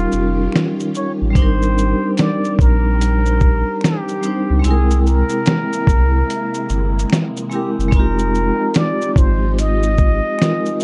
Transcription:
Already playing: string machine D#3 C#4 F4 G4, vibraphone G3 C#4 D#4 F4 A#4, muted trumpet F4
0.12 sub bass F1, shaker
0.52 finger snap, snare, closed hi-hat, shaker
0.80 shaker
0.95 muted trumpet C#5, shaker
1.22 sub bass A1
1.31 vibraphone G3 C4
1.35 sub bass G#1, string machine G3 C4 G4, vibraphone D4 D#4, muted trumpet C5, kick, closed hi-hat, shaker
1.42 vibraphone A#4
1.62 shaker
1.78 shaker
2.17 muted trumpet D5, finger snap, snare, closed hi-hat, shaker
2.45 shaker
2.59 sub bass A#1, muted trumpet A#4, kick, shaker
3.01 closed hi-hat, shaker
3.26 shaker
3.41 kick, shaker
3.81 muted trumpet G4, finger snap, snare, closed hi-hat, shaker
4.08 shaker
4.21 vibraphone G3 C4 D4, shaker
4.26 vibraphone D#4 C5
4.50 sub bass C#2
4.59 string machine C3 G#3 E4, vibraphone G#3 C4
4.63 sub bass C2, string machine A#3, vibraphone E4, muted trumpet G#4, closed hi-hat, shaker
4.68 vibraphone A#4 G5
4.91 shaker
5.07 muted trumpet A#4, shaker
5.29 shaker
5.46 finger snap, snare, closed hi-hat, shaker
5.73 shaker
5.87 sub bass C2, kick, shaker
6.30 closed hi-hat, shaker
6.54 shaker
6.69 sub bass G1, shaker
6.99 shaker
7.10 finger snap, snare, closed hi-hat, shaker
7.37 shaker
7.50 vibraphone G#3 C4 E4, shaker
7.54 vibraphone G4 A#4, muted trumpet G4
7.79 sub bass F#1, shaker
7.88 vibraphone G#3 C4, kick
7.92 sub bass F1, string machine F3 D#4 G4, vibraphone D#4, muted trumpet A#4, closed hi-hat, shaker
7.97 vibraphone F4 G4
8.19 shaker
8.35 shaker
8.74 muted trumpet D5, finger snap, snare, closed hi-hat, shaker
9.01 shaker
9.16 sub bass G#1, muted trumpet C5, kick, shaker
9.59 muted trumpet D#5, closed hi-hat, shaker
9.83 shaker
9.98 kick, shaker
10.38 vibraphone G#3 C4 D#4, finger snap, snare
10.42 vibraphone F4 A#4, closed hi-hat, shaker
10.66 shaker
10.80 shaker

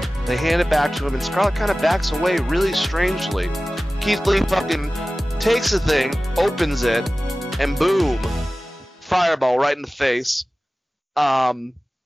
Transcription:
Already playing: analog synth bass B1, clean electric guitar C#3 F#3 B3 F#4, string section B4 C#5 F#5 C#6
0.03 kick, clap, closed hi-hat
0.15 analog synth bass B1, supersaw synth F#3 B3 C#4 B4 C#5, closed hi-hat
0.27 analog synth bass B1, supersaw synth F#3 B3 C#4 B4 C#5, open hi-hat
0.38 cross-stick, closed hi-hat
0.49 clean electric guitar E3 G#3 B3 G#4, supersaw synth G#3 B3 E4 B4 E5, string section E5 G#5 E6, kick, closed hi-hat, cabasa
0.62 closed hi-hat, cabasa
0.73 open hi-hat, cabasa
0.85 supersaw synth G#3 B3 E4 B4 F#5, cross-stick, closed hi-hat, cabasa
0.97 supersaw synth G#3 B3 E4 B4 E5, kick, clap, closed hi-hat, cabasa
1.09 closed hi-hat, cabasa
1.19 clean electric guitar E3 G#3 B3 G#4, supersaw synth G#3 B3 E4 B4 E5, open hi-hat, cabasa
1.32 supersaw synth G#3 B3 E4 B4 F#5, closed hi-hat, cabasa
1.44 supersaw synth E4 E5, kick, closed hi-hat, cabasa
1.56 supersaw synth G#3 B3 E4 B4 E5, closed hi-hat, cabasa
1.67 open hi-hat, cabasa
1.79 supersaw synth G#3 B3 E4 B4 E5, closed hi-hat, cabasa
1.91 supersaw synth E4 B4 E5, kick, clap, closed hi-hat, cabasa
2.02 closed hi-hat, cabasa
2.14 supersaw synth G#3 B3 E4 B4 F#5, open hi-hat, cabasa
2.26 closed hi-hat, cabasa
2.36 clean electric guitar E3 G#3 C#4 G#4, supersaw synth G#3 C#4 E4 C#5 E5, string section C#5, kick, closed hi-hat, cabasa
2.49 closed hi-hat, cabasa
2.61 open hi-hat, cabasa
2.73 supersaw synth G#3 C#4 E4 C#5 F#5, cross-stick, closed hi-hat, cabasa
2.84 supersaw synth G#3, kick, clap, closed hi-hat, cabasa
2.96 closed hi-hat, cabasa
3.07 clean electric guitar E3 G#3 C#4 G#4, supersaw synth G#3 C#4 E4 C#5 E5, open hi-hat, cabasa
3.20 supersaw synth G#3 C#4 E4 C#5 F#5, closed hi-hat, cabasa
3.31 supersaw synth G#3 C#4 E4 C#5 E5, kick, closed hi-hat, cabasa
3.43 supersaw synth G#3 C#4 E4 C#5 E5, closed hi-hat, cabasa
3.55 open hi-hat, cabasa
3.67 supersaw synth G#3 C#4 E4 C#5 E5, closed hi-hat, cabasa
3.78 supersaw synth G#3 C#4, kick, clap, closed hi-hat, cabasa
3.90 closed hi-hat, cabasa
4.02 supersaw synth G#3 C#4 E4 C#5 F#5, open hi-hat, cabasa
4.13 cross-stick, closed hi-hat, cabasa
4.24 clean electric guitar E3 G#3 B3 G#4, supersaw synth B3 E4 B4 E5, string section B4 E6, kick, closed hi-hat, cabasa
4.37 closed hi-hat, cabasa
4.49 open hi-hat, cabasa
4.60 supersaw synth G#3 B3 E4 B4 F#5, cross-stick, closed hi-hat, cabasa
4.72 kick, clap, closed hi-hat, cabasa
4.84 closed hi-hat, cabasa
4.94 clean electric guitar E3 G#3 B3 G#4, supersaw synth G#3 B3 E4 B4 E5, open hi-hat, cabasa
5.07 supersaw synth G#3 B3 E4 B4 F#5, closed hi-hat, cabasa
5.19 supersaw synth G#3 B3 E4 B4 E5, kick, closed hi-hat, cabasa
5.31 supersaw synth G#3 B3 E4 B4 E5, closed hi-hat, cabasa
5.42 open hi-hat, cabasa
5.54 supersaw synth G#3 B3 E4 B4 E5, closed hi-hat, cabasa
5.66 supersaw synth G#3, kick, clap, closed hi-hat, cabasa
5.77 closed hi-hat, cabasa
5.89 supersaw synth G#3 B3 E4 B4 F#5, open hi-hat, cabasa
6.01 closed hi-hat, cabasa
6.11 clean electric guitar C#3 F#3 B3 F#4, supersaw synth F#3 B3 C#4 B4 C#5, string section C#5 F#5 C#6, kick, closed hi-hat, cabasa
6.24 closed hi-hat, cabasa
6.36 open hi-hat, cabasa
6.48 supersaw synth F#3 B3 C#4 B4 D#5, cross-stick, closed hi-hat, cabasa
6.59 supersaw synth F#3 B3 C#4 B4 C#5, kick, clap, closed hi-hat, cabasa
6.71 closed hi-hat, cabasa
6.82 clean electric guitar C#3 F#3 B3 F#4, supersaw synth F#3 B3 C#4 B4 C#5, open hi-hat, cabasa
6.95 supersaw synth F#3 B3 C#4 B4 D#5, closed hi-hat, cabasa
7.06 supersaw synth F#3 B3 C#4 B4 C#5, kick, closed hi-hat, cabasa
7.18 supersaw synth F#3 B3 C#4 B4 C#5, closed hi-hat, cabasa
7.30 supersaw synth F#3 B3 C#4 B4 C#5, open hi-hat, cabasa
7.41 supersaw synth F#3 B3 C#4 B4 C#5, closed hi-hat, cabasa
7.53 kick, clap, closed hi-hat, cabasa
7.65 supersaw synth F#3 B3 C#4 B4 C#5, closed hi-hat, cabasa
7.77 supersaw synth F#3 B3 C#4 B4 C#5, open hi-hat, cabasa
7.88 cross-stick, closed hi-hat, cabasa
7.98 analog synth bass E2, clean electric guitar E3 G#3 B3 G#4, string section E3 E4 B4 G#5 B5, supersaw synth G#3 B3 E4 B4 E5, kick, snare
8.22 analog synth bass E2, clean electric guitar E3 G#3 B3 G#4, supersaw synth G#3 B3 E4 B4 E5, kick, crash

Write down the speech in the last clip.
They hand it back to him, and Scarlett kind of backs away really strangely. Keith Lee fucking takes the thing, opens it, and boom, fireball right in the face. Um,